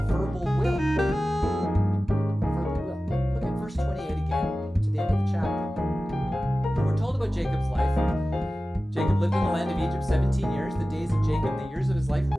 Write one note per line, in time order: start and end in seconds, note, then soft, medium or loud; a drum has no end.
0.09 0.41 A#1 loud
0.09 0.28 D#3 medium
0.09 0.28 G#3 medium
0.09 0.28 C#4 medium
0.09 0.29 G4 medium
0.42 0.75 C2 loud
0.42 0.64 G#4 medium
0.64 0.80 F4 medium
0.75 1.08 C#2 loud
0.75 0.98 D#4 medium
0.96 1.07 G3 medium
0.96 1.08 C4 medium
0.96 1.08 F4 medium
0.96 1.14 G4 medium
0.96 1.08 A#4 medium
1.09 1.41 D#2 loud
1.09 1.65 G#4 loud
1.42 1.74 F2 medium
1.42 1.61 F#3 medium
1.42 1.62 B3 medium
1.42 1.62 E4 medium
1.42 1.62 A4 medium
1.63 1.92 F3 medium
1.63 1.92 A#3 medium
1.63 1.93 D#4 medium
1.63 1.93 G#4 medium
1.75 2.08 G2 loud
2.08 2.41 G#2 loud
2.08 2.28 D#3 medium
2.08 2.28 G#3 medium
2.08 2.29 C#4 medium
2.08 2.29 G4 medium
2.42 2.74 C#2 medium
2.42 2.61 F3 medium
2.42 2.61 A#3 medium
2.42 2.61 D#4 medium
2.42 2.62 G#4 medium
2.65 2.76 C#4 medium
2.65 2.76 G#4 medium
2.65 2.76 A#4 medium
2.65 2.76 C#5 medium
2.75 3.07 F2 loud
2.75 3.08 D#4 medium
2.75 3.08 D#5 medium
3.08 3.41 C2 loud
3.08 3.41 F4 medium
3.08 3.41 F5 medium
3.12 3.41 C5 medium
3.12 3.42 C#5 medium
3.41 3.61 A#1 medium
3.41 3.61 F3 medium
3.41 3.61 A#3 medium
3.41 3.61 D#4 medium
3.41 3.62 G#4 medium
3.63 muted upright bass stroke soft
3.75 3.95 C#2 medium
3.75 3.98 C5 medium
3.75 3.98 C#5 medium
3.75 3.97 F5 medium
3.79 3.98 F4 medium
3.97 4.29 G4 medium
3.97 4.29 G5 medium
3.97 muted upright bass stroke soft
4.09 4.41 D#2 loud
4.31 4.42 G#4 medium
4.31 4.62 C#5 medium
4.31 4.62 F5 medium
4.31 4.62 G#5 loud
4.42 4.75 F2 medium
4.42 4.61 F3 medium
4.42 4.62 A#3 medium
4.42 4.62 D#4 medium
4.42 4.62 G#4 medium
4.75 5.08 G#2 loud
4.98 5.10 F4 medium
4.98 5.10 C5 medium
4.98 5.10 C#5 medium
4.98 5.09 F5 medium
5.09 5.41 G2 medium
5.09 5.42 G5 medium
5.13 5.42 G4 medium
5.42 5.75 F2 medium
5.42 5.61 F3 medium
5.42 5.62 A#3 medium
5.42 5.62 D#4 medium
5.42 5.62 G#4 medium
5.42 5.75 C#5 medium
5.42 5.75 F5 medium
5.42 5.75 G#5 medium
5.76 5.96 D#2 loud
5.76 6.26 F3 medium
5.76 6.27 A#3 medium
5.76 6.27 D#4 medium
5.76 6.27 G#4 medium
5.98 muted upright bass stroke soft
6.09 6.20 C#2 loud
6.09 6.32 G4 medium
6.09 6.26 G5 medium
6.20 6.31 A#1 soft
6.27 6.42 G#1 medium
6.27 6.29 G5 medium
6.32 6.62 G#4 medium
6.32 6.63 C5 medium
6.32 6.62 F5 medium
6.32 6.62 G#5 medium
6.42 6.75 C2 medium
6.64 6.95 A#4 medium
6.64 6.95 A#5 medium
6.76 7.08 G#1 loud
6.76 6.95 D#3 medium
6.76 6.95 G#3 medium
6.76 6.96 C#4 medium
6.76 6.96 G4 medium
7.09 7.41 G1 medium
7.42 7.74 C2 medium
7.42 7.75 G4 medium
7.42 7.75 C5 medium
7.42 7.75 G5 medium
7.75 8.08 C#2 loud
7.75 7.96 G#4 medium
7.75 7.96 C5 medium
7.75 7.96 F5 medium
7.75 7.97 G#5 medium
7.96 8.08 F3 medium
7.96 8.08 A#3 medium
7.96 8.08 D#4 medium
7.96 8.09 F4 medium
7.96 8.08 G#4 medium
7.96 8.09 C5 medium
7.96 8.09 F5 medium
8.08 8.41 D#2 loud
8.08 8.31 D#4 medium
8.08 8.31 D#5 medium
8.32 8.74 F4 medium
8.32 8.74 G#4 medium
8.32 8.74 C5 medium
8.32 8.74 F5 medium
8.41 8.74 F2 medium
8.75 9.07 G#2 medium
8.96 9.07 D#3 medium
8.96 9.08 G#3 medium
8.96 9.08 C#4 medium
8.96 9.08 G4 medium
8.96 9.29 A#4 medium
8.96 9.29 A#5 medium
9.08 9.41 G2 loud
9.32 9.43 C5 medium
9.32 9.43 G5 medium
9.32 9.43 G#5 medium
9.32 9.43 C6 loud
9.42 9.74 F2 medium
9.42 9.92 F3 medium
9.42 9.93 A#3 medium
9.42 9.93 D#4 medium
9.42 9.46 G#4 medium
9.47 9.65 G#4 medium
9.47 9.65 C5 medium
9.47 9.65 F5 medium
9.47 9.65 G#5 medium
9.66 9.77 G4 medium
9.66 9.77 C5 medium
9.66 9.77 G5 medium
9.76 10.08 C#2 medium
9.76 10.29 G#5 medium
9.80 10.29 G#4 medium
9.80 10.29 C5 medium
9.80 10.29 F5 medium
10.08 10.41 C2 loud
10.08 10.28 G3 medium
10.08 10.28 C4 medium
10.08 10.28 F4 medium
10.08 10.29 A#4 medium
10.42 10.62 A#1 medium
10.42 11.35 F3 medium
10.42 11.35 A#3 medium
10.42 11.36 D#4 medium
10.42 11.36 G#4 medium
10.64 muted upright bass stroke soft
10.75 11.08 G1 medium
11.09 11.42 G#1 loud
11.09 11.31 C6 medium
11.33 11.43 A#5 medium
11.42 11.62 A#1 medium
11.42 11.62 G#3 medium
11.42 11.62 C#4 medium
11.42 11.62 G4 medium
11.42 11.62 C5 medium
11.42 11.94 G#5 medium
11.64 muted upright bass stroke soft
11.76 12.08 C2 medium
12.09 12.36 C#2 loud
12.32 12.36 G#5 loud